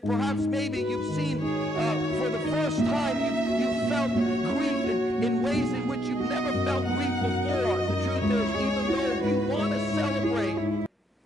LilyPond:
<<
  \new Staff \with { instrumentName = "Violin section" } { \time 4/4 \key gis \minor \tempo 4 = 88 r4 b'4 cis''4. dis''8 | e''2 cis''2 | r4 dis''4 fis''4 dis''4 | cis''4. b'8 cis''4. r8 | }
  \new Staff \with { instrumentName = "Cello" } { \time 4/4 \key gis \minor r2 gis'8 fis'8 e'8 dis'8~ | dis'4 cis'8 cis'8 fis'8 e'8 fis'4 | gis'4 fis'4 dis'4 fis'8 dis'8 | e'8 gis'8 fis'4 e'4 gis'8 e'8 | }
  \new Staff \with { instrumentName = "Felt piano" } { \clef bass \time 4/4 \key gis \minor gis,8 dis'8 fis'8 dis8 dis'8 dis8 fis'8 dis8 | ais,,8 cis'8 fis'8 ais,8 ais,,8 cis'8 fis'8 ais,8 | b,,8 b8 fis'8 fis,8 b8 fis,8 fis'8 fis,8 | cis,8 gis8 e'8 gis,8 gis8 gis,8 e'8 gis,8 | }
>>